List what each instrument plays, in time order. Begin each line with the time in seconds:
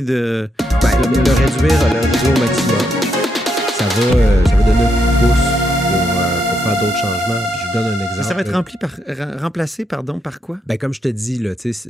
0.59 supersaw synth A#2 C#3 F3 C#4 F4 C#5 F5, acid bass A#3, grand piano F5, kick, snare, closed hi-hat, riser
0.70 analog synth bass A#1, acid bass G#3, closed hi-hat
0.81 analog synth bass A#1, acid bass A#3, open hi-hat
0.92 analog synth bass A#1, acid bass F4, supersaw synth C#5 F5, grand piano F5, closed hi-hat
1.03 acid bass A#3, kick, closed hi-hat
1.14 analog synth bass A#1, acid bass A#3, closed hi-hat
1.25 analog synth bass A#1, acid bass A#3, snare, open hi-hat
1.36 analog synth bass A#1, acid bass G#3, supersaw synth C#5 F5, grand piano F5, closed hi-hat
1.47 supersaw synth A#2 D#3 F#3 D#4 F#4, acid bass D#4, kick, snare, closed hi-hat
1.58 analog synth bass D#2, acid bass A#3, closed hi-hat
1.70 analog synth bass D#2, acid bass D#4, supersaw synth F5 G#5, grand piano G#5, open hi-hat
1.81 analog synth bass D#2, acid bass D#4, snare, closed hi-hat
1.92 acid bass D#4, kick
2.03 analog synth bass D#2, acid bass C#4, closed hi-hat
2.14 analog synth bass D#1, acid bass D#4, snare, open hi-hat
2.19 closed hi-hat
2.25 analog synth bass D#2, acid bass A#3, closed hi-hat
2.36 supersaw synth C#3 C#4 A#4 C#5, acid bass F#3, grand piano C#5, kick, snare, closed hi-hat
2.47 analog synth bass F#1, acid bass F#4, closed hi-hat
2.58 analog synth bass F#1, acid bass F#3, snare, open hi-hat
2.69 analog synth bass F#1, acid bass F3, supersaw synth A#4 C#5, grand piano C#5, closed hi-hat
2.80 acid bass F#3, kick, snare, closed hi-hat
2.91 analog synth bass F#1, acid bass C#4, closed hi-hat
3.02 analog synth bass F#1, acid bass F#3, snare, open hi-hat
3.13 analog synth bass F#1, acid bass F#4, supersaw synth G#4 C5, grand piano C5, closed hi-hat
3.24 supersaw synth C3 D#3 G#3 D#4 G#4, acid bass G#3, kick, snare, closed hi-hat
3.35 analog synth bass G#1, acid bass F#3, snare, closed hi-hat
3.46 analog synth bass G#1, acid bass G#3, supersaw synth G#4 F5, grand piano F5, snare, open hi-hat
3.57 analog synth bass G#1, acid bass D#4, snare, closed hi-hat
3.68 acid bass G#3, kick, snare, closed hi-hat
3.79 analog synth bass G#1, acid bass G#3, snare, closed hi-hat
3.90 analog synth bass G#2, acid bass G#3, snare, open hi-hat
3.96 closed hi-hat
4.01 analog synth bass G#1, acid bass F#3, snare, closed hi-hat
4.12 analog synth bass A#1, supersaw synth C#3 F3 A#3 F4 A#4 F5, acid bass A#3, grand piano F5, kick, impact
4.45 analog synth bass A#1, acid bass A#3, grand piano F5, supersaw synth F5, kick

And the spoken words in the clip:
de. Ben, de de le mesures. réduire, le réduire au maximum. Ça va, euh, ça va donner un coup de pouce pour, euh, pour faire d'autres changements. Puis je donne un exemple. Ça va être rempli par, remplacé pardon, par quoi? Ben, comme je te dis, là, si